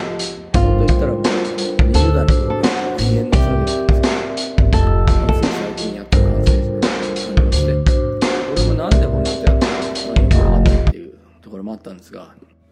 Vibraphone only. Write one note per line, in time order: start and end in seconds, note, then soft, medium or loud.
0.00 0.28 F3 medium
0.00 0.28 F4 medium
0.00 0.29 G4 medium
0.00 0.29 A4 medium
0.00 0.29 D#5 loud
0.53 1.93 G3 medium
0.53 1.92 D4 medium
0.53 1.94 F4 medium
0.53 1.94 A4 medium
0.53 1.94 A#4 medium
0.53 1.93 C5 loud
1.93 2.16 D4 medium
1.93 2.17 F#4 medium
1.93 2.17 C5 loud
2.28 3.26 D4 medium
2.28 3.27 F#4 medium
2.28 3.27 C5 loud
3.32 4.72 C4 medium
3.32 4.72 G4 medium
3.32 4.72 A#4 medium
3.32 4.73 D5 medium
3.32 4.73 E5 loud
4.72 5.86 F3 medium
4.72 5.87 F4 medium
4.72 5.87 G4 medium
4.72 5.87 A4 medium
4.72 5.87 D#5 loud
6.12 7.52 G3 medium
6.12 7.50 D4 medium
6.12 7.52 F4 medium
6.12 7.52 A4 medium
6.12 7.52 A#4 medium
6.12 7.51 C5 loud
7.51 7.74 D4 medium
7.51 7.75 F#4 medium
7.51 7.75 C5 loud
7.86 8.84 D4 medium
7.86 8.85 F#4 medium
7.86 8.85 C5 loud
8.90 10.30 C4 medium
8.90 10.30 G4 medium
8.90 10.31 A#4 medium
8.90 10.31 D5 medium
8.90 10.31 E5 loud
10.30 10.92 F3 medium
10.30 10.92 F4 medium
10.30 10.92 G4 medium
10.30 10.92 A4 medium
10.30 10.92 D#5 loud